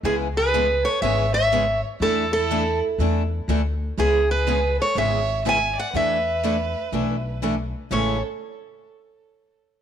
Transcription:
X:1
M:4/4
L:1/8
Q:"Swing" 1/4=122
K:A
V:1 name="Steel-string acoustic guitar"
G B2 c e e2 z | A A2 z4 z | G B2 c e2 g f | e6 z2 |
c z6 z |]
V:2 name="Violin"
E G2 A c c2 z | E E2 z4 z | E G2 A c2 e d | B6 z2 |
A z6 z |]
V:3 name="Steel-string acoustic guitar"
[C,G,B,EG] z [C,G,B,EG] z [C,G,B,EG] z [C,G,B,EG] z | [E,A,DEA] z [E,A,DEA] z [E,A,DEA] z [E,A,DEA] z | [C,G,B,EG] z [C,G,B,EG] z [C,G,B,EG] z [C,G,B,EG] z | [E,A,DEA] z [E,A,DEA] z [E,A,DEA] z [E,A,DEA] z |
[A,,E,G,CEA] z6 z |]
V:4 name="Steel-string acoustic guitar"
[C,E,B,CG] z [C,E,B,CG] z [C,E,B,CG] z [C,E,B,CG] z | [E,A,DEA] z [E,A,DEA] z [E,A,DEA] z [E,A,DEA] z | [C,E,B,CG] z [C,E,B,CG] z [C,E,B,CG] z [C,E,B,CG] z | [E,A,DEA] z [E,A,DEA] z [E,A,DEA] z [E,A,DEA] z |
[A,,C,E,A,CG] z6 z |]
V:5 name="Upright bass" clef=bass
C,,4 G,,,4 | E,,4 E,,2 D,,2 | C,,4 G,,,4 | E,,4 B,,,4 |
A,,, z6 z |]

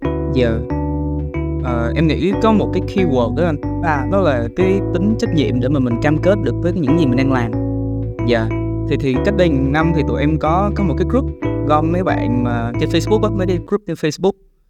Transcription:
X:1
M:7/8
L:1/8
Q:1/4=92
K:Amix
V:1 name="Tine electric piano"
[CFB]6- [CFB] | [CFB]6- [CFB] | [CFB]6- [CFB] | [CFB]6- [CFB] |
[CFB]6- [CFB] | [DGB]6- [DGB] |]
V:2 name="Tine electric piano"
E2 D2 E E2 | D2 B,2 D D2 | E2 C2 E E2 | E2 C2 E E2 |
E2 D2 E E2 | E2 D2 E E2 |]
V:3 name="Fingered electric bass" clef=bass
D,,2 D,,2 D,,3 | G,,,2 G,,,2 G,,,3 | A,,,2 A,,,2 A,,,3 | A,,,2 A,,,2 A,,,3 |
D,,2 D,,2 D,,3 | A,,,2 A,,,2 A,,,3 |]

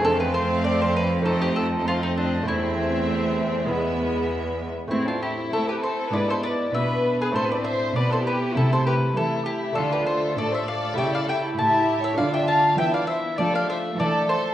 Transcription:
X:1
M:4/4
L:1/16
Q:1/4=99
K:Am
V:1 name="Mandolin"
A B c2 d c B2 A G A2 F _E D2 | E12 z4 | E F G2 A B c2 d c d2 e3 B | c d e2 d c B2 A c B2 A2 G2 |
A B c2 d e f2 g f g2 a3 e | f g a2 g f e2 d f e2 d2 c2 |]
V:2 name="Violin section"
C8 C4 C4 | C8 B,6 z2 | C D E2 E G A2 B A B2 B3 ^G | A B c2 B A G2 E A G2 E2 E2 |
F G A2 A c d2 e d e2 e3 ^c | d e f2 e d c2 A d c2 A2 A2 |]
V:3 name="Violin section"
f8 _e4 e4 | e8 e6 z2 | E8 E4 D4- | D4 E8 E4 |
F4 A8 G4 | F4 E4 D4 A4 |]
V:4 name="Viola section"
A,8 A,4 A,4 | A,8 ^G,6 z2 | C4 C4 B,4 B,4 | C4 B,4 A,4 A,4- |
A,8 E8 | D4 B,4 A,4 A,4 |]
V:5 name="Lute"
[A,C]8 [A,C_E]8 | [A,CE]8 [^G,B,E]8 | [A,CE]8 [B,DE]8 | [A,CE]16 |
[A,DF]8 [A,EG]8 | [A,DF]16 |]
V:6 name="Lute" clef=bass
F,,16 | E,,12- E,,2 z2 | A,,4 A,4 ^G,,4 B,,4 | A,,4 B,,4 C,4 E,4 |
D,4 A,,4 ^C,4 A,,4 | D,4 E,4 F,4 E,4 |]
V:7 name="Cello section" clef=bass
F,,16 | E,,12- E,,2 z2 | A,,4 A,4 ^G,,4 B,,4 | A,,4 B,,4 C,4 E,4 |
D,4 A,,4 ^C,4 A,,4 | D,4 E,4 F,4 E,4 |]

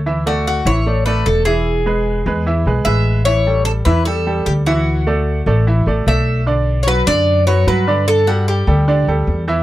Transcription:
X:1
M:4/4
L:1/16
Q:1/4=150
K:D
V:1 name="Cuban tres"
z2 F2 F2 c4 B2 A2 ^G2- | ^G8- G2 z2 e4 | c4 A2 B2 A4 G2 F2- | F12 e4 |
z3 z/2 c/2 B2 d4 c2 B4 | A2 F2 G8- G2 z2 |]
V:2 name="Grand piano"
[E,Ee]2 [A,Ad]4 [E,Ee]2 [A,Ad]2 [A,Ad]4 [E,Ee]2- | [E,Ee]2 [^G,^GB]4 [G,GB]2 [E,Ee]2 [G,GB]2 [G,GB]4 | [E,Ee]2 [G,GA]4 [E,Ee]2 [G,GA]2 [G,GA]4 [E,Ee]2- | [E,Ee]2 [A,Ad]4 [A,Ad]2 [E,Ee]2 [A,Ad]2 [A,Ad]4 |
[D,Dd]4 [F,FB]2 [D,Dd]4 [F,FB]2 [F,FB]2 [D,Dd]2- | [D,Dd]2 [G,GA]4 [G,GA]2 [D,Dd]2 [G,GA]4 [E,Ee]2 |]
V:3 name="Upright bass" clef=bass
D,,6 A,,,6 E,,,4- | E,,,6 E,,4 B,,,2 A,,,4- | A,,,6 E,,6 D,,4- | D,,6 A,,,4 A,,,2 B,,,4- |
B,,,6 F,,6 G,,4- | G,,6 D,,4 D,,2 E,,4 |]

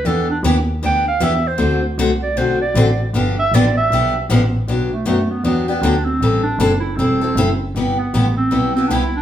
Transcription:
X:1
M:4/4
L:1/16
Q:"Swing" 1/4=156
K:Gmix
V:1 name="Clarinet"
A2 D2 z4 g2 f2 e2 c2- | c2 z4 d2 c2 d6 | z2 e2 d2 e6 z4 | [K:G] z2 A,2 A,2 B,2 B,2 B,2 D2 C2- |
C2 D4 E2 C6 z2 | z2 B,4 C4 C3/2 D/2 E2 D2 |]
V:2 name="Steel-string acoustic guitar"
[E,B,DG]2 z2 [E,B,DG] z3 [E,B,DG]2 z2 [E,B,DG] z3 | [D,A,C^FA]2 z2 [D,A,CFA] z3 [D,A,CFA]2 z2 [D,A,CFA] z3 | [D,F,B,DG]2 z2 [D,F,B,DG] z3 [D,F,B,DG]2 z2 [D,F,B,DG] z3 | [K:G] [D,F,B,DG]2 z2 [D,F,B,DG] z3 [D,F,B,DG]2 [B,DG]2 [D,F,B,DG] z3 |
[E,G,CEA]2 z2 [E,G,CEA] z3 [E,G,CEA]2 [CEA]2 [E,G,CEA] z3 | [C,G,B,EG]2 z2 [C,G,B,EG] z3 [C,G,B,EG]2 [B,EG]2 [C,G,B,EG] z3 |]
V:3 name="Double bass" clef=bass
E,,4 _E,,4 D,,4 =E,,4 | D,,4 C,,4 B,,,4 A,,,4 | G,,,4 A,,,4 B,,,4 A,,,2 A,,,2 | [K:G] B,,,4 F,,4 E,,4 D,,4 |
A,,,4 F,,,4 E,,,4 F,,,4 | G,,,4 A,,,4 B,,,4 C,,4 |]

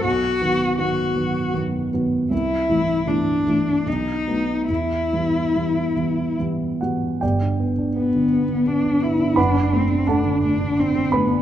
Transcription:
X:1
M:3/4
L:1/16
Q:1/4=79
K:Em
V:1 name="Cello"
F4 F4 z4 | E4 D4 ^D4 | E8 z4 | [K:G] z4 B,4 D2 E2 |
D2 C2 D2 D2 C2 B,2 |]
V:2 name="Grand piano"
z12 | z12 | z8 z2 [Ff]2 | [K:G] [Gdg]12 |
[Bfb]4 [Afa]4 z2 [Bb]2 |]
V:3 name="Grand piano" clef=bass
B,,,2 [^D,F,B,]2 [D,F,B,]2 [D,F,B,]2 [D,F,B,]2 [D,F,B,]2 | C,,2 [E,A,E]2 [E,A,E]2 [E,A,E]2 B,,,2 [F,A,B,]2 | E,,2 [E,G,B,]2 [E,G,B,]2 [E,G,B,]2 [E,G,B,]2 [E,G,B,]2 | [K:G] G,,, D B, D B, D, B, D, B, D, B, D |
F,,, D A, D A, D, A, D, D D, A, D |]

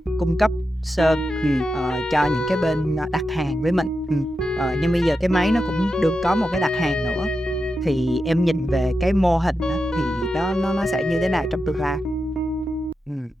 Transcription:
X:1
M:7/8
L:1/8
Q:1/4=97
K:B
V:1 name="Soprano saxophone"
z3 A G F A | B2 z4 z | G2 A B2 c B | d4 z3 |
z3 c B A c | d2 z4 z |]
V:2 name="Tine electric piano"
F2 z D2 F2 | F G F F D D D | F2 z D2 F2 | F G F F D D D |
F2 z D2 F2 | F G F F D D D |]
V:3 name="Upright bass" clef=bass
B,,,6- B,,, | B,,,6- B,,, | B,,,6- B,,, | B,,,6- B,,, |
B,,,6- B,,, | B,,,6- B,,, |]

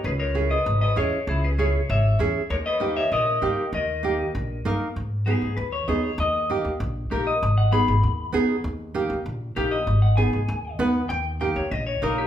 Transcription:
X:1
M:4/4
L:1/8
Q:1/4=195
K:G#m
V:1 name="Clean electric guitar"
[GB] [Ac]2 [Bd]2 [Bd] [Gc]2 | [EG] [GB] [Gc]2 [ce]2 z2 | [Ac] [Bd]2 [ce] [Ad]4 | [Ad]6 z2 |
z2 G2 B c d c | d2 z4 =G d- | d f b4 z2 | z6 =G d- |
d f g4 z2 | =g z g c d c D =G |]
V:2 name="Nylon-string guitar"
z2 [CEG] z3 [CEG] z | z2 [CEG] z3 [CEG] z | z2 [A,D=G] z3 [A,DG] z | z2 [A,D=G] z3 [A,DA] z |
z2 [B,DG] z3 [B,DG] z | z2 [A,D=G] z3 [A,DA] z | z2 [B,DG] z3 [B,DG] z | z2 [A,D=G] z3 [A,DG] z |
z2 [B,DG] z3 [B,DB] z | z2 [A,D=G] z3 [A,DA] z |]
V:3 name="Upright bass" clef=bass
C,,4 G,,,2 E,, z | C,,4 G,,,2 E,, z | D,,4 A,,,2 =G,, z | D,,4 A,,,2 =G,, z |
G,,3 G,, D,,2 D,,2 | D,,3 D,, A,,,2 A,,,2 | G,,,3 G,,, D,,2 D,,2 | D,,3 D,, A,,,2 A,,,2 |
G,,,3 G,,, D,,2 D,,2 | D,,3 D,, A,,,2 A,,,2 |]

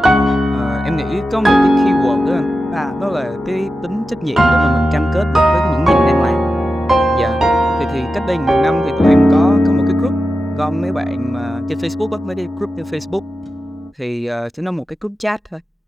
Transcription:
X:1
M:9/8
L:1/8
Q:3/8=39
K:Gblyd
V:1 name="Grand piano"
[gd'g']3 [ae'a']6 | [fc'f']2 [ebe'] [dad']2 [c=gc'] [Bfb]2 [=Gdg] | [E=Ae]8 z |]
V:2 name="Grand piano"
D,,3 [G,B,DA]6 | E,,3 [F,B,F=G]6 | [G,,G,=A,DG]8- [G,,G,A,DG] |]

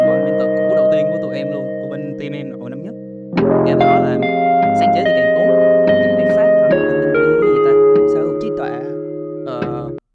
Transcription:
X:1
M:4/4
L:1/16
Q:"Swing 16ths" 1/4=72
K:Fm
V:1 name="Soft synth lead"
e12 z4 | z2 f2 f4 e4 e4 | d2 B A A6 z6 |]
V:2 name="Tine electric piano"
[C,G,EBc]16 | [F,CGAde]8- [F,CGAde]2 [F,CGAc]6 | [E,EFAd]16 |]
V:3 name="Upright bass" clef=bass
z16 | F,,,4 z2 A,,,2 z4 G,,,2 =D,,2 | E,,4 z2 E,,2 z6 D,, z |]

